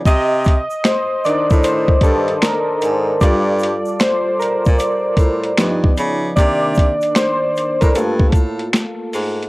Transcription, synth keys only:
0.06 0.87 D#5 loud
0.85 1.25 C5 medium
1.25 2.39 D#3 medium
1.25 2.39 D4 medium
1.25 2.39 A#4 medium
1.25 1.39 D5 loud
1.64 2.04 C5 medium
2.03 2.44 A4 medium
2.42 3.03 A#4 medium
3.21 5.55 G3 medium
3.21 5.55 F4 medium
3.21 5.54 A4 medium
3.21 4.02 D5 loud
4.00 4.14 C5 medium
4.39 4.76 A#4 medium
4.78 5.93 D5 medium
5.58 6.33 F3 medium
5.58 6.33 B3 medium
5.58 6.34 D#4 medium
6.36 6.94 D#3 medium
6.36 6.94 A#3 medium
6.36 6.94 D4 medium
6.36 7.18 D5 loud
7.15 7.82 C5 medium
7.81 7.95 A#4 medium
7.95 8.52 A3 soft
7.95 8.52 A#3 soft
7.95 8.52 F4 medium
7.95 9.09 A4 medium

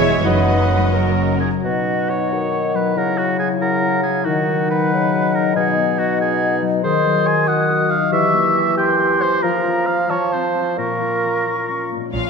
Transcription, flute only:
0.00 0.24 E5 medium
0.25 1.38 F#5 soft
1.63 2.92 F#5 soft
2.96 3.59 F#5 soft
3.61 4.24 F#5 soft
4.25 5.53 F#5 soft
5.56 6.55 F#5 soft
6.84 7.49 C6 soft
7.47 8.10 D#6 soft
8.11 8.76 C#6 medium
8.78 9.44 C6 medium
9.42 10.11 A#5 soft
10.10 10.78 A5 soft
10.79 11.90 C#6 soft

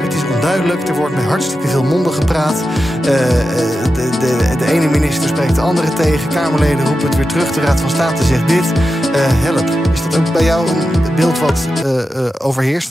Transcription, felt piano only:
0.00 0.03 F#3 medium
0.00 0.19 F#3 medium
0.00 1.39 C#4 medium
0.00 0.30 D4 medium
0.00 0.85 F#4 medium
0.30 0.46 D4 medium
0.58 0.84 F#3 medium
0.85 1.01 F#4 medium
1.12 1.38 F#3 medium
1.39 1.66 C#4 medium
1.67 1.83 F#3 medium
1.94 2.20 D4 medium
2.22 2.48 E3 medium
2.49 2.65 A3 medium
2.76 3.02 E3 medium
3.04 3.19 C#4 medium
3.31 3.57 E3 medium
3.58 3.84 E4 medium
3.85 4.01 E3 medium
4.13 4.39 A3 medium
4.40 4.56 E3 medium
4.67 4.83 C#4 medium
4.94 5.20 E3 medium
5.22 5.37 E4 medium
5.49 5.75 E3 medium
5.76 6.02 A3 medium
6.04 6.19 E3 medium
6.31 6.57 C#4 medium
6.59 6.84 E3 medium
6.86 7.01 A3 medium
7.13 7.39 E3 medium
7.40 7.56 C#4 medium
7.67 7.93 E3 medium
7.95 8.21 E4 medium
8.22 8.37 E3 medium
8.49 8.75 A3 medium
8.77 8.92 E3 medium
9.03 9.19 C#4 medium
9.31 9.57 E3 medium
9.58 9.74 E4 medium
9.86 10.11 E3 medium
10.12 10.28 E3 medium
10.40 10.66 A3 medium
10.67 10.93 F#3 medium
10.94 11.20 E3 medium
11.22 11.38 B3 medium
11.49 11.75 E3 medium
11.77 11.82 E4 medium

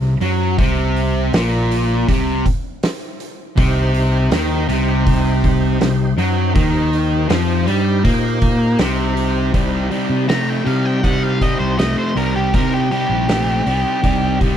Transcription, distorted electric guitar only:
0.00 0.13 C3 medium
0.21 0.57 F#3 loud
0.58 1.32 C3 loud
1.34 2.07 A#2 medium
2.08 2.44 C3 loud
3.57 4.30 C3 loud
4.32 4.68 D#3 loud
4.68 5.79 C3 loud
5.81 6.11 C3 medium
6.17 6.54 F#3 loud
6.54 7.28 D#3 loud
7.29 7.66 F3 medium
7.66 8.03 G3 loud
8.05 8.78 A#3 medium
8.80 9.52 C3 loud
9.53 9.87 C3 medium
9.53 9.88 G3 medium
9.90 10.25 C3 medium
9.90 10.25 G3 medium
10.28 10.62 C3 medium
10.28 10.62 A3 medium
10.65 10.99 C3 medium
10.65 11.00 G3 medium
11.03 11.37 C3 medium
11.03 11.37 G3 medium
11.41 11.75 C3 medium
11.41 11.75 G3 medium
11.78 12.12 C3 medium
11.78 12.12 A3 medium
12.16 12.50 C3 medium
12.16 12.50 G3 medium
12.53 12.87 C3 medium
12.53 12.87 G3 medium
12.91 13.25 C3 medium
12.91 13.25 G3 medium
13.28 13.62 C3 medium
13.28 13.62 A3 medium
13.66 13.99 C3 medium
13.66 14.00 G3 medium
14.03 14.37 C3 medium
14.03 14.37 G3 medium
14.40 14.57 C3 medium
14.40 14.57 G3 medium

